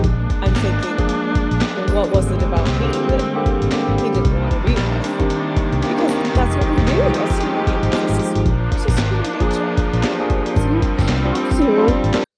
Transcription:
0.04 A#1 G#3 A#3 D4, kick, closed hi-hat
0.30 kick, closed hi-hat
0.46 A#1, kick, snare, closed hi-hat
0.55 G#1, snare, clap, closed hi-hat
0.83 closed hi-hat
0.98 F3 A#3 D4 G#4, kick, closed hi-hat
1.09 closed hi-hat
1.35 muted fingered electric bass stroke, kick, closed hi-hat
1.51 A#1, closed hi-hat
1.61 snare, clap, closed hi-hat
1.77 D4 A#4
1.88 C5, kick, closed hi-hat
2.04 F4 D5, closed hi-hat
2.14 G#1 D3 G3 A#3 C4 G4, kick, closed hi-hat
2.40 kick, closed hi-hat
2.57 G1, kick, snare, closed hi-hat
2.66 C2, snare, clap, closed hi-hat
2.82 D3 A#3 C4 G4
2.93 closed hi-hat
3.09 kick, closed hi-hat
3.19 closed hi-hat
3.35 D3 A#3 C4 G4
3.46 muted fingered electric bass stroke, kick, closed hi-hat
3.62 G#1, closed hi-hat
3.71 D3 A#3 C4 G4, muted fingered electric bass stroke, snare, clap, closed hi-hat
3.88 G#1
3.98 closed hi-hat
4.15 A#1, closed hi-hat
4.25 C2 C3 D#3 A#3 D4, kick, closed hi-hat
4.51 kick, closed hi-hat
4.67 C2, kick, snare, closed hi-hat
4.77 A#1, snare, clap, closed hi-hat
5.04 closed hi-hat
5.19 D#3 A#3 C4 G4, kick, closed hi-hat
5.30 closed hi-hat
5.57 muted fingered electric bass stroke, kick, closed hi-hat
5.73 C2, closed hi-hat
5.82 D#3 A#3 C4 G4, snare, closed hi-hat
5.98 D#3 A#3 C4 D4, snare
6.09 snare, closed hi-hat
6.25 snare, closed hi-hat
6.35 F1 F3 G#3 C4 D#4 G4, kick, closed hi-hat
6.61 kick, closed hi-hat
6.78 F1, kick, snare, closed hi-hat
6.87 C2, snare, clap, closed hi-hat
7.03 F3 G3 D#4 G4
7.10 G#3
7.14 closed hi-hat
7.30 kick, closed hi-hat
7.41 closed hi-hat
7.56 F3 G#3 D#4 G4
7.67 muted fingered electric bass stroke, kick, closed hi-hat
7.83 G#1, closed hi-hat
7.92 F3 G#3 D#4 G4, muted fingered electric bass stroke, snare, clap, closed hi-hat
8.09 G#1
8.19 closed hi-hat
8.35 G#1, closed hi-hat
8.45 A#1 F3 A#3 D4, kick, closed hi-hat
8.72 kick, closed hi-hat
8.88 A#1, kick, snare, closed hi-hat
8.97 G#1, snare, clap, closed hi-hat
9.24 closed hi-hat
9.40 F3 A#3 D4 G#4, kick, closed hi-hat
9.51 closed hi-hat
9.77 muted fingered electric bass stroke, kick, closed hi-hat
9.93 A#1, closed hi-hat
10.03 F3 A#3 D4 G4 D5, snare, clap, closed hi-hat
10.19 F3 A#3 D4 G#4
10.30 kick, closed hi-hat
10.46 closed hi-hat
10.56 G#1 G3 C4 D4 A#4, kick, closed hi-hat
10.82 kick, closed hi-hat
10.99 G1, kick, snare, closed hi-hat
11.08 C2, snare, clap, closed hi-hat
11.24 G3 C4 D4 F4
11.35 closed hi-hat
11.51 kick, closed hi-hat
11.62 closed hi-hat
11.77 G3 C4 D4 F4
11.88 muted fingered electric bass stroke, kick, closed hi-hat
12.04 G#1, closed hi-hat
12.13 G3 C4 D4 A#4, muted fingered electric bass stroke, snare, clap, closed hi-hat

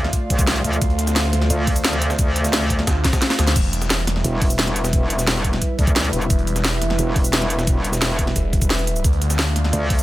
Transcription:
Already playing: D2 A3 F4 D5 F5
0.04 snare
0.13 kick, closed hi-hat, shaker
0.30 C2, kick, closed hi-hat, shaker
0.39 kick, closed hi-hat, shaker
0.47 snare, closed hi-hat
0.56 closed hi-hat
0.64 D2, closed hi-hat, shaker
0.73 shaker
0.82 D2 C5, kick, closed hi-hat, shaker
0.90 closed hi-hat
0.99 closed hi-hat, shaker
1.07 snare, closed hi-hat, shaker
1.16 snare, closed hi-hat, shaker
1.33 D2, snare, closed hi-hat
1.42 snare
1.50 D2, closed hi-hat, shaker
1.67 kick, closed hi-hat, open hi-hat
1.76 closed hi-hat, shaker
1.84 snare, closed hi-hat
1.93 snare, closed hi-hat
2.02 closed hi-hat, shaker
2.10 snare, shaker
2.19 kick, closed hi-hat, shaker
2.36 closed hi-hat, shaker
2.44 snare, closed hi-hat, shaker
2.53 snare, closed hi-hat, shaker
2.70 kick, closed hi-hat, shaker
2.79 snare
2.87 D2, kick, snare, closed hi-hat, shaker
3.04 kick, snare, closed hi-hat, shaker
3.13 kick, snare, closed hi-hat, shaker
3.22 snare, closed hi-hat
3.30 snare, closed hi-hat
3.39 D2, snare, closed hi-hat, shaker
3.47 snare, closed hi-hat, shaker
3.56 E1 G3 E4 B4 E5, kick, closed hi-hat, crash, shaker
3.64 closed hi-hat
3.73 closed hi-hat, shaker
3.82 snare, closed hi-hat, shaker
3.90 snare, closed hi-hat, shaker
4.07 E1, snare, closed hi-hat
4.16 snare
4.24 E1, closed hi-hat, shaker
4.42 kick, closed hi-hat, open hi-hat
4.50 closed hi-hat, shaker
4.59 snare, closed hi-hat
4.67 snare, closed hi-hat
4.76 closed hi-hat, shaker
4.84 snare, shaker
4.93 kick, closed hi-hat, shaker
5.10 closed hi-hat, shaker
5.19 snare, closed hi-hat, shaker
5.27 snare, closed hi-hat, shaker
5.44 kick, closed hi-hat
5.53 snare
5.62 kick, closed hi-hat, shaker
5.79 D2, kick, closed hi-hat, shaker
5.87 kick, closed hi-hat, shaker
5.96 snare, closed hi-hat
6.04 closed hi-hat
6.13 E1, closed hi-hat, shaker
6.22 shaker
6.30 E1, kick, closed hi-hat, shaker
6.39 closed hi-hat
6.47 closed hi-hat, shaker
6.56 snare, closed hi-hat, shaker
6.64 snare, closed hi-hat, shaker
6.82 E1, snare, closed hi-hat
6.90 snare
6.99 E1, closed hi-hat, shaker
7.16 kick, closed hi-hat, open hi-hat
7.24 closed hi-hat, shaker
7.33 snare, closed hi-hat
7.42 snare, closed hi-hat
7.50 closed hi-hat, shaker
7.59 snare, shaker
7.67 kick, closed hi-hat, shaker
7.84 closed hi-hat, shaker
7.93 snare, closed hi-hat, shaker
8.02 snare, closed hi-hat, shaker
8.19 kick, closed hi-hat
8.27 snare
8.36 E1, kick, closed hi-hat, shaker
8.53 kick, closed hi-hat, shaker
8.62 kick, closed hi-hat, shaker
8.70 E1, snare, closed hi-hat
8.79 closed hi-hat
8.87 closed hi-hat, shaker
8.96 shaker
9.04 D2 A3 F4 D5 F5, kick, closed hi-hat, shaker
9.13 closed hi-hat
9.22 closed hi-hat, shaker
9.30 snare, closed hi-hat, shaker
9.39 snare, closed hi-hat, shaker
9.56 D2, snare, closed hi-hat
9.64 snare
9.73 D2, closed hi-hat, shaker
9.90 kick, closed hi-hat, open hi-hat
9.99 closed hi-hat, shaker

